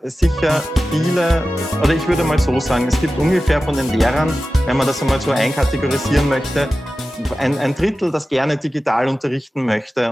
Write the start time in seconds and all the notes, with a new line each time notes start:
0.22 C#2 B3 C#4 E4 B4 C#5, kick, closed hi-hat
0.37 C#5
0.49 C#3 C#5, open hi-hat
0.64 G#4, muted fingered electric bass stroke, closed hi-hat
0.76 G#2 C#5, kick, snare, closed hi-hat
0.91 C#5, cross-stick, closed hi-hat
1.03 C#3 C#4 C#5, open hi-hat
1.17 B3 C#4 E4 G#4 D#5
1.30 B3 A#4, muted fingered electric bass stroke, kick, closed hi-hat
1.45 F#2 C#5
1.57 G#3, open hi-hat
1.72 G#2 C#5, closed hi-hat
1.84 G#4 C#5, kick, snare, closed hi-hat
1.99 C#5, cross-stick, closed hi-hat
2.11 B1 C#4, open hi-hat
2.26 C#5, closed hi-hat
2.38 F#2 F#3 F#4 B4, kick, closed hi-hat
2.53 F#5
2.65 F#1 F#5, snare, open hi-hat
2.80 C#5, muted fingered electric bass stroke, closed hi-hat
2.92 C#2 F#5, kick, snare, closed hi-hat
3.08 F#5, cross-stick, closed hi-hat
3.20 F#1 F#4, open hi-hat
3.35 F#4
3.46 E4, kick, closed hi-hat
3.61 C#2 F#5, closed hi-hat
3.73 C#4, open hi-hat
3.88 F#2 F#5, closed hi-hat
4.00 F#5, kick, snare, closed hi-hat
4.16 C#2 F#5, closed hi-hat
4.28 C#2 B3 C#4 C#5, open hi-hat
4.42 C#5, closed hi-hat
4.55 C#2 C#4 B4, kick, closed hi-hat, tambourine
4.70 C#5
4.82 C#3 C#5, open hi-hat, tambourine
4.97 G#4, muted fingered electric bass stroke, closed hi-hat, tambourine
5.08 G#2 C#5, kick, snare, closed hi-hat, tambourine
5.23 C#5, cross-stick, closed hi-hat, tambourine
5.36 C#3 C#4 C#5, open hi-hat, tambourine
5.50 B3 C#4 E4 G#4 D#5, tambourine
5.62 B3, muted fingered electric bass stroke, kick, closed hi-hat, tambourine
5.78 F#2 C#5
5.90 G#3 A#4, open hi-hat, tambourine
6.05 G#2 C#5, closed hi-hat, tambourine
6.16 B4 C#5, kick, snare, closed hi-hat, tambourine
6.32 C#5, cross-stick, closed hi-hat
6.44 B1 C#4 C#5, open hi-hat, tambourine
6.58 C#5, closed hi-hat, tambourine
6.65 E5
6.71 B1 B3 D#4 D#5, kick, closed hi-hat, tambourine
6.86 B4, tambourine
6.98 B2 B4, snare, open hi-hat, tambourine
7.13 F#4, muted fingered electric bass stroke, closed hi-hat, tambourine
7.25 F#2 B4, kick, snare, closed hi-hat, tambourine
7.39 B4, cross-stick, closed hi-hat, tambourine
7.52 B2 B3, open hi-hat, tambourine
7.67 B3, tambourine
7.79 A#3, kick, closed hi-hat, tambourine
7.94 F#2 B4, closed hi-hat
8.06 B3, open hi-hat, tambourine
8.21 F#3, closed hi-hat, tambourine
8.33 B3, kick, snare, closed hi-hat, tambourine
8.48 B4, closed hi-hat
8.60 F#2 D#4, open hi-hat, tambourine
8.75 B3, closed hi-hat, tambourine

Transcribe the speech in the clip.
sicher viele oder ich würde mal so sagen, es gibt ungefähr von den Lehrern, wenn man das einmal so einkategorisieren möchte, ein, ein Drittel, das gerne digital unterrichten möchte